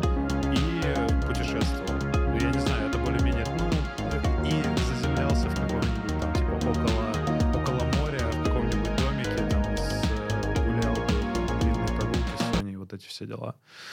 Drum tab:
HH |x-xxx-xxxxxxxxxx|x-xxx-xxxxxxxxxx|x-xxx-xxxxxxxxxx|x-xxx-xxxxxxxxxx|
SD |----o-------o---|----o-------o---|----o-------o---|----o-------o---|
BD |o---o---o---o---|o---o---o---o---|o---o---o---o---|o---o---o---o---|

HH |x-xxx-xxxxxxxxxx|x-xxxxxxxxxxxxxx|
SD |----o-------o---|----o-------oooo|
BD |o---o---o---o---|o---o---o---o---|